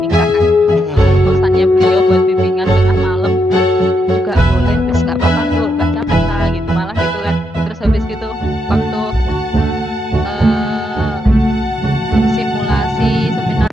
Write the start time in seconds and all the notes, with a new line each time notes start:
Already playing: E4
0.10 E2 G#4 E5 G#5
0.40 E2 G#4 E5 G#5
0.68 E2 G#4 E5 G#5
0.96 F#1 F#2 F#4 A4 C#5 F#5, taiko
1.25 F#2 A4 C#5 F#5
1.53 F#2 A4 C#5 F#5
1.81 F#2 A4 C#5 F#5
2.09 F#2 A4 C#5 F#5
2.38 F#2 A4 C#5 F#5
2.66 F#1 F#2 F#4 A4 C#5 F#5
2.95 F#2 A4 C#5 F#5
3.24 F#2 A4 C#5 F#5
3.51 F#2 A4 C#5 F#5
3.80 F#2 A4 C#5 F#5
4.08 F#2 A4 C#5 F#5
4.36 E1 E2 B3 B4 E5 G#5, taiko
4.64 E2 B4 E5 G#5
4.93 E2 B4 E5 G#5
5.21 E2 D4 B4 E5 G#5
5.50 E2 B4 E5 G#5
5.80 E2 B4 E5 G#5
6.09 E1 E2 E4 B4 E5 G#5
6.39 E2 B4 E5 G#5
6.68 E2 B4 E5 G#5
6.97 E2 B4 E5 G#5
7.25 E2 B4 E5 G#5
7.55 E2 B4 E5 G#5
7.84 D2 A3 F#4 F#5 A5, taiko
8.41 D2 F#4
8.70 D2 A3
9.13 taiko
9.26 D2 F#4
9.55 D2 A3
10.12 D2 F#4
10.40 D2 A3
10.97 D2 F#4
11.26 C#2 A3 F#4 F#5 A5, taiko
11.49 C#3
11.56 C#3
11.63 C#3
11.71 C#3
11.78 C#3
11.83 C#2 C#3 F#4
11.92 C#3
12.00 C#3
12.07 C#3
12.11 C#2 C#3 A3
12.23 C#3
12.31 C#3
12.38 C#3
12.46 C#3
12.53 C#3
12.62 C#3
12.69 C#2 C#3 F#4
12.77 C#3
12.85 C#3
12.91 C#3
12.99 C#2 C#3 A3, cymbal swell
13.07 C#3
13.15 C#3
13.23 C#3
13.31 C#3
13.39 C#3
13.46 C#3
13.54 C#2 C#3
13.58 C#3 F#4